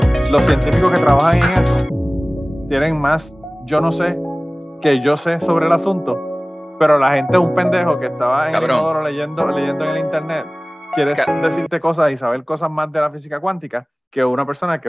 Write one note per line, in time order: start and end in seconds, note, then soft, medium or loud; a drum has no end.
0.00 0.32 B1 loud
0.00 0.16 B2 medium
0.00 0.16 C#4 medium
0.00 0.16 D#4 medium
0.00 0.16 F#4 medium
0.00 0.16 B4 medium
0.00 0.16 C#5 loud
0.00 1.89 C#6 medium
0.00 kick loud
0.00 closed hi-hat loud
0.00 shaker soft
0.15 0.25 D#5 medium
0.15 closed hi-hat soft
0.15 shaker soft
0.26 open hi-hat loud
0.26 shaker medium
0.38 0.67 B1 loud
0.38 0.70 B2 medium
0.38 0.70 C#4 medium
0.38 0.70 D#4 medium
0.38 0.70 F#4 medium
0.38 0.70 B4 medium
0.38 1.04 C#5 medium
0.38 0.70 D#5 loud
0.38 closed hi-hat soft
0.38 shaker soft
0.49 kick loud
0.49 clap loud
0.49 closed hi-hat medium
0.49 shaker soft
0.62 closed hi-hat soft
0.62 shaker soft
0.73 0.81 A1 medium
0.73 0.93 B2 medium
0.73 0.93 C#4 medium
0.73 0.93 D#4 medium
0.73 0.93 F#4 medium
0.73 0.93 B4 medium
0.73 0.93 C#5 loud
0.73 open hi-hat loud
0.73 shaker medium
0.85 closed hi-hat soft
0.85 shaker soft
0.96 1.10 B2 medium
0.96 1.10 C#4 medium
0.96 1.10 D#4 medium
0.96 1.10 F#4 medium
0.96 1.10 B4 medium
0.96 1.10 C#5 medium
0.96 closed hi-hat loud
0.96 shaker soft
1.09 1.16 B1 loud
1.09 closed hi-hat soft
1.09 shaker soft
1.20 open hi-hat loud
1.20 shaker medium
1.32 1.47 B1 medium
1.32 closed hi-hat soft
1.32 shaker soft
1.43 clap loud
1.43 closed hi-hat medium
1.43 shaker soft
1.56 1.84 B1 loud
1.56 1.77 B2 medium
1.56 1.77 C#4 medium
1.56 1.77 D#4 medium
1.56 1.77 F#4 medium
1.56 1.77 B4 medium
1.56 1.77 C#5 loud
1.56 closed hi-hat soft
1.56 shaker soft
1.66 open hi-hat loud
1.66 shaker medium
1.79 closed hi-hat soft
1.79 shaker soft
1.90 3.75 F#3 medium
1.90 3.75 C#4 medium
1.90 3.75 E4 medium
1.90 3.75 F#4 medium
1.90 3.75 A4 medium
1.90 3.75 C#5 medium
1.90 11.67 C#6 medium
1.90 impact medium
2.37 2.73 C#5 medium
3.43 3.53 F#5 medium
3.77 5.39 E3 medium
3.77 5.39 C#4 medium
3.77 5.39 E4 medium
3.77 5.39 G#4 medium
3.77 5.39 B4 medium
3.77 5.39 C#5 medium
3.77 4.13 G#5 medium
4.24 4.36 G#5 medium
4.84 4.91 F#5 medium
4.95 5.03 F#5 medium
5.41 7.26 F#3 medium
5.41 7.26 C#4 medium
5.41 7.26 E4 medium
5.41 7.26 F#4 medium
5.41 7.26 A4 medium
5.41 7.26 C#5 medium
6.12 6.48 C#5 medium
7.18 7.28 F#5 medium
7.29 9.37 B2 medium
7.29 9.37 C#4 medium
7.29 9.37 D#4 medium
7.29 9.37 F#4 medium
7.29 9.37 B4 medium
7.29 9.37 C#5 medium
7.65 7.75 D#5 medium
7.88 8.54 C#5 medium
9.40 11.25 F#3 medium
9.40 11.25 C#4 medium
9.40 11.25 E4 medium
9.40 11.25 F#4 medium
9.40 11.25 A4 medium
9.40 11.25 C#5 medium
9.87 10.23 C#5 medium
10.93 11.03 F#5 medium
11.27 11.67 E3 medium
11.27 11.67 C#4 medium
11.27 11.67 E4 medium
11.27 11.67 G#4 medium
11.27 11.67 B4 medium
11.27 11.67 C#5 medium
11.27 11.63 G#5 medium